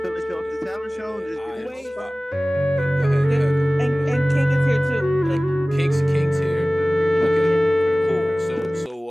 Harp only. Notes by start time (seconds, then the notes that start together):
Already playing: D2 A3 C#4 F#4 A4
2.31 F#2
2.54 C#3
2.78 B3
3.02 C#3
3.23 C#4
3.46 D4
3.69 C#4
3.92 C#3
4.13 F#2
4.37 B3
4.58 C#3
4.81 B3
5.04 C#4
5.26 D4
5.48 C#4
5.70 C#3
5.92 F#2
6.14 E3
6.35 B3
6.57 E3
6.77 D4
7.00 E4
7.21 D4
7.43 E3
7.64 F#2
7.86 B3
8.08 E3
8.29 B3
8.51 D4
8.74 E4